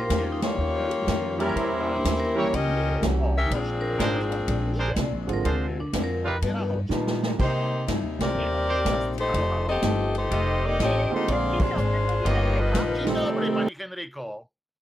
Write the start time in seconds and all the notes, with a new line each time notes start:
Already playing: A#3 F4 G4 C5
0.09 E2 D#3 G3 C#4 F4, kick, snare, hi-hat pedal, ride
0.42 A#3 F4 G4 C#5, snare, ride
0.58 D#2 D#3 G3 C#4 F4
0.91 ride
1.06 F2 D#3 G3 C#4 F4, kick, snare, hi-hat pedal, ride
1.38 E3 G3 A#3 C#4 E4 F4 G4 A#4, ride
1.55 E2 E3 A#3 C#4 E4 G4 C5, kick, ride
2.04 D#2 E3 A#3 C#4 G4, kick, snare, hi-hat pedal, ride
2.35 E3 G3 A#3 C#4 E4 G4 A#4 C#5
2.52 C#2 E3 A#3 C#4 G4 A#4 D#5, kick, ride
3.00 C2 E3 G3 A#3 C#4 F#4 G4, kick, snare, hi-hat pedal, ride
3.36 C#4 G4 A#4 E5
3.49 A#1 A#2 G#3 C4 D4, kick, ride
3.53 F3 C4 D4 G#4
3.98 G#1 A#2 G#3 C4 D4 G#4 A#4 C5, kick, snare, hi-hat pedal, ride
4.32 ride
4.48 A#1 A#2 G#3 C4 D4, kick, ride
4.79 D4 G#4 A#4 C5
4.96 C2 A#2 G#3 C4 D4, kick, snare, hi-hat pedal, ride
5.12 A#1
5.27 G#1 D3 F3 G#3 C4 F4, ride
5.44 D2 D3 G#3 C4 D4 F4 G#4 C5, kick, ride
5.93 F2 D3 G#3 C4 F4, kick, snare, hi-hat pedal, ride
6.25 D#4 F4 G4 B4
6.41 G2 F3 B3 D#4, kick, ride
6.89 G2 A#2 D#3 F3 G3 A#3 B3 D#4 F4, snare, hi-hat pedal
7.07 snare
7.23 snare
7.39 C3 G3 A#3 D#4 G4 A#4 C5, kick, crash
7.87 G2 C3 G3 A#3 D#4, kick, snare, hi-hat pedal, ride
8.03 D#2
8.19 C2 C4 G4 A#4 D5, snare, ride
8.35 D#2 C3 G3 A#3 D#4
8.68 D#4 G4 A#4 C5
8.85 A#1 C3 G3 A#3 D#4, kick, snare, hi-hat pedal, ride
9.18 A3 D#4 G4 C5, ride
9.33 F1 F3 A3 D#4 G4, kick, ride
9.69 C4 G4 A4 D#5
9.82 G1 F3 A3 D#4 G4, kick, snare, hi-hat pedal, ride
10.15 A3 D#4 G4 C5, ride
10.31 F1 F3 A3 D#4 F4 G4 A4 D#5, kick, ride
10.66 A#3 D#4 G4 D5
10.79 A1 F3 A3 C4 D#4 G4 A4 D#5, kick, snare, hi-hat pedal, ride
11.10 D3 G#3 A#3 C4 F4, muted upright bass stroke
11.14 A3 D#4 G4 C5
11.28 A#1 A#2 G#3 C4 D4 F4 G#4 D5, kick, ride
11.60 G#3 D4 F4 C5, kick, crash
11.76 G#1 A#2 G#3 C4 D4, hi-hat pedal
12.09 ride
12.24 G1 G2 F3 A#3 B3 D#4 F4 G4 C#5 D#5, kick, ride
12.59 F3 D#4 A#4 B4
12.74 A#1 G2 F3 B3 D#4, kick, snare, hi-hat pedal, ride
13.04 C3 D#3 G3 A3 C4 F4, snare, ride
13.08 G3 C4 D#4 A4
13.21 F3 A3 D#4 G4